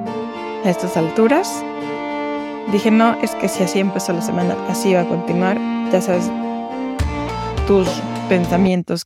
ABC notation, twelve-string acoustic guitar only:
X:1
M:6/8
L:1/16
Q:3/8=69
K:Bblyd
V:1 name="Twelve-string acoustic guitar"
[B,,D,A,DFA] [A,DFA] [A,DFA]2 [A,DFA]2 [B,,D,A,DFA] [A,DFA] [A,DFA]2 [A,DFA]2 | [B,,D,A,DFA] [A,DFA] [A,DFA]2 [A,DFA]2 [B,,D,A,DFA] [A,DFA] [A,DFA]2 [A,DFA]2 | [B,,D,G,DFB] [G,DFB] [G,DFB]2 [G,DFB]2 [B,,D,G,DFB] [G,DFB] [G,DFB]2 [G,DFB]2 | [B,,D,G,DFB] [G,DFB] [G,DFB]2 [G,DFB]2 [B,,D,G,DFB] [G,DFB] [G,DFB]2 [G,DFB]2 |
[B,,D,A,DFA] [A,DFA] [A,DFA]2 [A,DFA]2 [B,,D,A,DFA] [A,DFA] [A,DFA]2 [A,DFA]2 |]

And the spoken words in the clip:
a estas alturas. Dije, no, es que si así empezó la semana, así va a continuar. Ya sabes, tus pensamientos